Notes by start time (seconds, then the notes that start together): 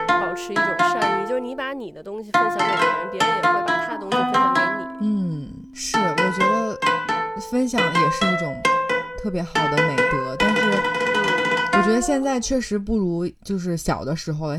Already playing: A4 B4 E5
0.09 F4
0.56 E4
0.79 F4
1.02 A4
2.34 F4
2.59 A4 C6
2.65 A5 B5
2.73 F5
2.77 C5 E5
2.82 B4
3.20 A4
3.43 F4
3.68 E4
3.97 C4
4.12 B3
4.34 C4
4.55 E4
5.94 A4
6.18 B4
6.40 C5
6.82 C5
6.86 B4
7.09 A4
7.78 B4
7.95 C5
8.21 E5
8.65 C5
8.89 B4
9.55 A4
9.77 B4
9.98 C5
10.40 B4
10.49 B4
10.56 B4
10.63 B4
10.72 B4
10.77 B4
10.84 B4
10.94 B4
11.00 B4
11.06 B4
11.14 B4
11.24 B4
11.38 B4
11.45 B4
11.51 B4
11.57 B4
11.73 F4
12.31 A4